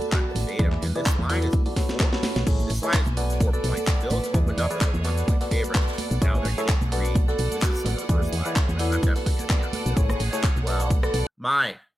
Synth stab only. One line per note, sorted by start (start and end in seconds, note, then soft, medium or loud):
0.12 0.57 B3 medium
0.12 0.57 F#4 medium
0.12 0.57 A4 medium
0.12 0.57 B4 medium
0.12 0.57 D5 medium
0.59 0.84 E3 medium
0.59 0.84 E4 medium
0.59 0.84 G#4 medium
0.59 0.84 B4 medium
0.59 0.84 D5 medium
0.95 1.10 E3 medium
0.95 1.10 E4 medium
0.95 1.10 G#4 medium
0.95 1.10 B4 medium
0.95 1.10 D5 loud
1.30 1.63 B3 medium
1.30 1.63 F#4 medium
1.30 1.63 A4 medium
1.30 1.63 B4 medium
1.30 1.63 D5 medium
1.66 1.74 B3 medium
1.66 1.74 F#4 medium
1.66 1.74 A4 medium
1.66 1.74 B4 medium
1.66 1.74 D5 medium
1.76 2.10 B3 medium
1.76 2.10 F#4 medium
1.76 2.10 A4 medium
1.76 2.10 B4 medium
1.76 2.10 C#5 loud
2.13 2.44 B3 medium
2.13 2.44 F#4 medium
2.13 2.44 A4 medium
2.13 2.44 B4 medium
2.13 2.44 C#5 loud
2.47 2.72 A3 medium
2.47 2.72 E4 medium
2.47 2.72 G#4 medium
2.47 2.72 A4 medium
2.47 2.72 C#5 medium
2.83 2.98 A3 medium
2.83 2.98 E4 medium
2.83 2.98 G#4 medium
2.83 2.98 A4 medium
2.83 2.98 C#5 loud
3.17 3.50 B3 medium
3.17 3.50 F#4 medium
3.17 3.50 A4 medium
3.17 3.50 B4 medium
3.17 3.50 D5 medium
3.53 3.85 B3 medium
3.53 3.85 F#4 medium
3.53 3.85 A4 medium
3.53 3.85 B4 medium
3.53 3.85 D5 medium
3.87 4.32 B3 medium
3.87 4.32 F#4 medium
3.87 4.32 A4 medium
3.87 4.32 B4 medium
3.87 4.32 D5 medium
4.34 4.59 E3 medium
4.34 4.59 E4 medium
4.34 4.59 G#4 medium
4.34 4.59 B4 medium
4.34 4.59 D5 medium
4.71 4.85 E3 medium
4.71 4.85 E4 medium
4.71 4.85 G#4 medium
4.71 4.85 B4 medium
4.71 4.85 D5 loud
5.05 5.38 B3 medium
5.05 5.38 F#4 medium
5.05 5.38 A4 medium
5.05 5.38 B4 medium
5.05 5.38 D5 medium
5.41 5.72 B3 medium
5.41 5.72 F#4 medium
5.41 5.72 A4 medium
5.41 5.72 B4 medium
5.41 5.72 D5 medium
5.75 6.19 B3 medium
5.75 6.19 F#4 medium
5.75 6.19 A4 medium
5.75 6.19 B4 medium
5.75 6.19 D5 medium
6.22 6.47 A3 medium
6.22 6.47 E4 medium
6.22 6.47 G#4 medium
6.22 6.47 A4 medium
6.22 6.47 C#5 medium
6.58 6.73 A3 medium
6.58 6.73 E4 medium
6.58 6.73 G#4 medium
6.58 6.73 A4 medium
6.58 6.73 C#5 loud
6.92 7.25 B3 medium
6.92 7.25 F#4 medium
6.92 7.25 A4 medium
6.92 7.25 B4 medium
6.92 7.25 D5 medium
7.28 7.60 B3 medium
7.28 7.60 F#4 medium
7.28 7.60 A4 medium
7.28 7.60 B4 medium
7.28 7.60 D5 medium
7.62 8.07 B3 medium
7.62 8.07 F#4 medium
7.62 8.07 A4 medium
7.62 8.07 B4 medium
7.62 8.07 D5 medium
8.09 8.34 E3 medium
8.09 8.34 E4 medium
8.09 8.34 G#4 medium
8.09 8.34 B4 medium
8.09 8.34 D5 medium
8.45 8.60 E3 medium
8.45 8.60 E4 medium
8.45 8.60 G#4 medium
8.45 8.60 B4 medium
8.45 8.60 D5 loud
8.79 9.13 B3 medium
8.79 9.13 F#4 medium
8.79 9.13 A4 medium
8.79 9.13 B4 medium
8.79 9.13 D5 medium
9.16 9.47 B3 medium
9.16 9.47 F#4 medium
9.16 9.47 A4 medium
9.16 9.47 B4 medium
9.16 9.47 D5 medium
9.50 9.94 B3 medium
9.50 9.94 F#4 medium
9.50 9.94 A4 medium
9.50 9.94 B4 medium
9.50 9.94 D5 medium
9.97 10.22 A3 medium
9.97 10.22 E4 medium
9.97 10.22 G#4 medium
9.97 10.22 A4 medium
9.97 10.22 C#5 medium
10.33 10.48 A3 loud
10.33 10.48 E4 medium
10.33 10.48 G#4 medium
10.33 10.48 A4 medium
10.33 10.48 C#5 loud
10.67 11.00 B3 medium
10.67 11.00 F#4 medium
10.67 11.00 A4 medium
10.67 11.00 B4 medium
10.67 11.00 D5 medium
11.03 11.27 B3 medium
11.03 11.27 F#4 medium
11.03 11.27 A4 medium
11.03 11.27 B4 medium
11.03 11.27 D5 medium